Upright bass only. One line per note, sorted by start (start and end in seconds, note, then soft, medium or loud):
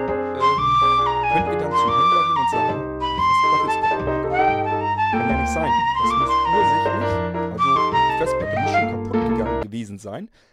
0.08 0.54 F2 medium
0.57 1.33 B1 loud
1.39 1.84 F2 loud
1.88 2.64 F2 medium
2.69 3.15 C2 medium
3.17 3.94 F2 medium
3.99 4.45 C2 loud
4.48 5.25 G1 medium
5.29 5.76 D2 loud
5.78 6.55 C2 medium
6.60 7.06 G2 medium
7.09 7.86 F2 medium
7.92 8.37 C2 loud
8.40 9.16 G1 medium
9.21 9.63 C2 loud